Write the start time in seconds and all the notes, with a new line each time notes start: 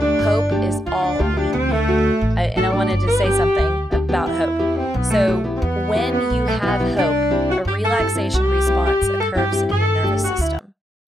Already playing: D2
0.00 A3 D4 G4
0.19 G1
0.51 A3 D4 G4
0.85 D2 F4
1.03 D4
1.19 D2 A3 D4 F4 G4
1.36 A3 D4 G4
1.53 D2 C4
1.71 A3
1.87 A3 D4 F#4
2.21 A1
2.56 A1 A3 D4 F#4 A4
2.72 A3 D4 F#4 D5
2.90 G1
3.07 B4
3.23 B3 D4 G4
3.58 D2
3.91 D2 B3 D4 G4
4.09 B3 D4 G4
4.26 E2 E4
4.59 B3 E4 G4
4.76 C4
4.94 B1 B3
5.10 A3
5.27 B1 B3 E4 G4
5.44 B3 E4 G4
5.56 C4
5.61 E2 B3
5.95 B3 E4 G4
6.12 B3
6.30 B1
6.48 A3
6.62 B1 B3 E4 G4
6.80 B3 E4 G4
6.97 C2 D4
7.30 C4 E4 G4
7.50 F#4
7.65 G2 G4
7.84 A4
7.98 G2 C4 E4 G4
8.15 C4 E4 A4
8.33 C2 G4
8.67 C4 E4 G4
8.85 G4
9.01 G2
9.20 A4
9.34 G2 C4 E4 G4
9.52 C4 E4 G4
9.69 G1 A4
10.03 A3 D4 G4
10.23 F#4
10.38 D2 E4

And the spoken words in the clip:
hope is all we need. I, and I wanted to say something about hope. So when you have hope, a relaxation response occurs in your nervous system.